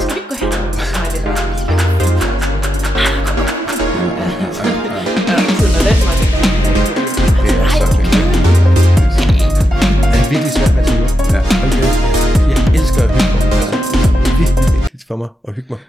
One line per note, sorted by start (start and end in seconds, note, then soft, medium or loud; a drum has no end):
0.00 riser medium
0.10 clap medium
0.10 closed hi-hat medium
0.31 closed hi-hat medium
0.34 closed hi-hat medium
0.38 1.24 F1 medium
0.38 1.23 G#3 medium
0.38 1.23 D#4 medium
0.38 1.23 F4 medium
0.38 1.23 G4 medium
0.38 1.23 C5 loud
0.38 closed hi-hat medium
0.52 clap medium
0.52 closed hi-hat medium
0.73 closed hi-hat medium
0.94 clap medium
0.94 closed hi-hat medium
1.05 closed hi-hat soft
1.10 closed hi-hat medium
1.15 closed hi-hat medium
1.26 1.66 F1 medium
1.26 1.66 G#3 medium
1.26 1.66 D#4 medium
1.26 1.66 F4 medium
1.26 1.66 G4 medium
1.26 1.66 F5 loud
1.36 clap medium
1.36 closed hi-hat medium
1.58 closed hi-hat medium
1.68 1.98 F2 loud
1.68 1.97 G#3 medium
1.68 1.97 D#4 medium
1.68 1.97 F4 medium
1.68 1.97 G4 medium
1.68 1.97 A#4 medium
1.79 clap medium
1.79 closed hi-hat medium
2.00 2.19 F2 loud
2.00 2.18 G#3 medium
2.00 2.18 D#4 medium
2.00 2.18 F4 medium
2.00 2.18 G4 medium
2.00 2.18 C5 loud
2.00 closed hi-hat soft
2.03 closed hi-hat medium
2.07 closed hi-hat medium
2.21 2.93 G1 loud
2.21 2.92 A#3 medium
2.21 2.92 C#4 medium
2.21 2.92 F4 medium
2.21 2.92 G4 medium
2.21 2.92 C#5 medium
2.21 clap medium
2.21 closed hi-hat medium
2.42 clap medium
2.42 closed hi-hat medium
2.63 clap medium
2.63 closed hi-hat medium
2.74 closed hi-hat soft
2.79 closed hi-hat medium
2.85 clap medium
2.85 closed hi-hat medium
2.95 3.35 G1 loud
2.95 3.35 A#3 medium
2.95 3.35 C#4 medium
2.95 3.35 F4 medium
2.95 3.35 G4 medium
2.95 3.35 C#5 medium
3.06 clap medium
3.06 closed hi-hat medium
3.27 clap medium
3.27 closed hi-hat medium
3.37 3.45 G1 medium
3.37 3.47 A#3 medium
3.37 3.47 C#4 medium
3.37 3.47 F4 medium
3.37 3.47 G4 medium
3.37 3.47 C#5 loud
3.48 clap medium
3.48 closed hi-hat medium
3.69 clap medium
3.69 closed hi-hat soft
3.72 closed hi-hat medium
3.76 3.90 D#1 loud
3.76 4.61 A#3 medium
3.76 4.61 D#4 medium
3.76 4.61 F4 medium
3.76 4.61 G#4 medium
3.76 4.61 C#5 loud
3.76 closed hi-hat medium
4.64 5.04 A#3 medium
4.64 5.04 D#4 medium
4.64 5.04 F4 medium
4.64 5.04 G#4 medium
4.64 5.04 F5 loud
5.06 5.35 A#3 medium
5.06 5.35 D#4 medium
5.06 5.35 F4 medium
5.06 5.35 G#4 medium
5.06 5.35 C5 medium
5.17 snare medium
5.27 snare medium
5.38 5.56 A#3 loud
5.38 5.56 D#4 medium
5.38 5.56 F4 medium
5.38 5.56 G#4 medium
5.38 5.56 C#5 loud
5.38 snare medium
5.48 snare medium
5.59 6.31 F1 loud
5.59 6.30 G#3 medium
5.59 5.85 D#4 medium
5.59 6.30 D#4 medium
5.59 6.30 F4 medium
5.59 6.30 G4 medium
5.59 6.30 C5 medium
5.59 5.85 D#5 loud
5.59 kick loud
5.59 closed hi-hat medium
5.59 crash loud
5.59 downlifter medium
5.80 snare medium
5.80 closed hi-hat medium
5.91 kick loud
6.01 6.21 C4 medium
6.01 6.21 C5 medium
6.01 closed hi-hat medium
6.12 closed hi-hat soft
6.17 closed hi-hat medium
6.22 kick medium
6.22 closed hi-hat medium
6.33 6.73 F1 medium
6.33 6.73 G#3 medium
6.33 6.53 D#4 medium
6.33 6.73 D#4 medium
6.33 6.73 F4 medium
6.33 6.73 G4 medium
6.33 6.73 C5 medium
6.33 6.53 D#5 loud
6.43 snare loud
6.43 closed hi-hat medium
6.64 6.84 D#4 medium
6.64 6.84 D#5 loud
6.64 closed hi-hat medium
6.75 6.83 F1 loud
6.75 6.85 G#3 medium
6.75 6.85 D#4 medium
6.75 6.85 F4 medium
6.75 6.85 G4 medium
6.75 6.85 C5 loud
6.86 closed hi-hat medium
6.96 7.23 C4 medium
6.96 7.23 C5 medium
6.96 snare medium
7.07 closed hi-hat medium
7.07 open hi-hat medium
7.14 8.00 F1 loud
7.14 7.99 G#3 loud
7.14 7.99 D#4 medium
7.14 7.99 F4 medium
7.14 7.99 G4 medium
7.14 7.99 C5 loud
7.14 snare medium
7.14 closed hi-hat medium
7.28 kick loud
7.28 closed hi-hat medium
7.38 7.65 C4 medium
7.38 7.65 C5 medium
7.49 snare medium
7.49 closed hi-hat medium
7.70 closed hi-hat medium
7.81 8.01 C4 medium
7.81 8.01 C5 medium
7.81 closed hi-hat medium
7.86 closed hi-hat medium
7.91 kick medium
7.91 closed hi-hat medium
8.02 8.42 F1 medium
8.02 8.42 G#3 medium
8.02 8.42 D#4 medium
8.02 8.42 F4 medium
8.02 8.42 G4 medium
8.02 8.42 F5 loud
8.12 8.26 D#4 medium
8.12 8.26 D#5 medium
8.12 snare loud
8.12 closed hi-hat medium
8.34 snare medium
8.34 closed hi-hat medium
8.44 8.74 F2 loud
8.44 8.73 G#3 medium
8.44 8.73 D#4 medium
8.44 8.73 F4 medium
8.44 8.73 G4 medium
8.44 8.73 A#4 medium
8.55 closed hi-hat medium
8.65 8.85 C4 medium
8.65 8.85 C5 medium
8.76 8.95 F2 loud
8.76 8.95 G#3 loud
8.76 8.95 D#4 medium
8.76 8.95 F4 medium
8.76 8.95 G4 medium
8.76 8.95 C5 loud
8.76 closed hi-hat medium
8.76 open hi-hat medium
8.83 closed hi-hat medium
8.97 9.69 G1 loud
8.97 9.69 A#3 medium
8.97 9.69 C#4 medium
8.97 9.23 F4 medium
8.97 9.23 F5 loud
8.97 kick loud
8.97 closed hi-hat medium
9.18 snare medium
9.18 closed hi-hat medium
9.29 kick loud
9.39 9.59 D#4 medium
9.39 9.59 D#5 medium
9.39 closed hi-hat medium
9.50 closed hi-hat soft
9.55 closed hi-hat medium
9.60 kick medium
9.60 closed hi-hat medium
9.71 10.11 G1 medium
9.71 10.11 A#3 medium
9.71 10.11 C#4 medium
9.71 10.11 F4 medium
9.71 9.91 F4 medium
9.71 10.11 G4 medium
9.71 10.11 C#5 medium
9.71 9.91 F5 loud
9.82 snare loud
9.82 closed hi-hat medium
10.03 10.23 F4 medium
10.03 10.23 F5 loud
10.03 closed hi-hat medium
10.13 10.21 G1 loud
10.13 10.24 A#3 medium
10.13 10.24 C#4 medium
10.13 10.24 F4 medium
10.13 10.24 G4 medium
10.13 10.24 C#5 loud
10.24 closed hi-hat medium
10.35 10.61 D#4 medium
10.35 10.61 D#5 medium
10.35 snare medium
10.45 closed hi-hat medium
10.45 open hi-hat medium
10.52 11.38 D#1 loud
10.52 11.38 A#3 medium
10.52 11.38 D#4 medium
10.52 11.38 F4 medium
10.52 11.38 G#4 medium
10.52 11.38 C#5 loud
10.52 snare medium
10.52 closed hi-hat medium
10.66 kick loud
10.66 closed hi-hat medium
10.77 11.03 D#4 medium
10.77 11.03 D#5 medium
10.87 snare medium
10.87 closed hi-hat medium
11.08 closed hi-hat medium
11.19 11.39 C#4 medium
11.19 11.39 C#5 medium
11.19 closed hi-hat soft
11.24 closed hi-hat medium
11.29 kick medium
11.29 closed hi-hat medium
11.40 11.80 D#1 medium
11.40 11.80 A#3 medium
11.40 11.80 D#4 medium
11.40 11.80 F4 medium
11.40 11.80 G#4 medium
11.40 11.80 F5 loud
11.50 11.64 F4 medium
11.50 11.64 F5 medium
11.50 snare loud
11.50 closed hi-hat medium
11.72 snare medium
11.72 closed hi-hat medium
11.82 12.12 D#1 loud
11.82 12.11 A#3 loud
11.82 12.11 D#4 medium
11.82 12.11 F4 loud
11.82 12.11 G#4 medium
11.82 12.11 F5 loud
11.93 closed hi-hat medium
12.03 12.23 A#4 medium
12.03 12.23 A#5 medium
12.14 12.36 D#1 loud
12.14 12.33 A#3 loud
12.14 12.33 D#4 medium
12.14 12.33 F4 medium
12.14 12.33 G#4 loud
12.14 12.33 D#5 loud
12.14 closed hi-hat medium
12.14 open hi-hat medium
12.21 closed hi-hat medium
12.35 13.07 F1 loud
12.35 13.07 G#3 medium
12.35 12.61 D#4 medium
12.35 13.07 D#4 medium
12.35 13.07 F4 medium
12.35 13.07 G4 medium
12.35 13.07 C5 medium
12.35 12.61 D#5 loud
12.35 kick loud
12.35 closed hi-hat medium
12.56 snare medium
12.56 closed hi-hat medium
12.67 kick loud
12.77 12.97 C4 medium
12.77 12.97 C5 medium
12.77 closed hi-hat medium
12.88 closed hi-hat soft
12.93 closed hi-hat medium
12.98 kick medium
12.98 closed hi-hat medium
13.09 13.49 F1 loud
13.09 13.49 G#3 medium
13.09 13.29 D#4 medium
13.09 13.49 D#4 medium
13.09 13.49 F4 medium
13.09 13.49 G4 medium
13.09 13.49 C5 medium
13.09 13.29 D#5 medium
13.20 snare loud
13.20 closed hi-hat medium
13.41 13.60 D#4 medium
13.41 13.60 D#5 loud
13.41 closed hi-hat medium
13.51 13.59 F1 loud
13.51 13.62 G#3 medium
13.51 13.62 D#4 medium
13.51 13.62 F4 medium
13.51 13.62 G4 medium
13.51 13.62 C5 loud
13.62 closed hi-hat medium
13.72 13.99 C4 medium
13.72 13.99 C5 medium
13.72 snare medium
13.83 closed hi-hat medium
13.83 open hi-hat medium
13.90 14.76 F1 loud
13.90 14.76 G#3 medium
13.90 14.76 D#4 medium
13.90 14.76 F4 medium
13.90 14.76 G4 medium
13.90 14.76 C5 loud
13.90 snare medium
13.90 closed hi-hat medium
14.04 kick loud
14.04 closed hi-hat medium
14.15 14.41 C4 medium
14.15 14.41 C5 medium
14.25 snare medium
14.25 closed hi-hat medium
14.46 closed hi-hat medium
14.57 14.77 C4 medium
14.57 14.77 C5 medium
14.57 closed hi-hat soft
14.62 closed hi-hat medium
14.67 kick medium
14.67 closed hi-hat medium
14.78 14.87 F1 medium
14.78 14.87 G#3 loud
14.78 14.87 D#4 medium
14.78 14.87 F4 medium
14.78 14.87 G4 medium
14.78 14.87 F5 loud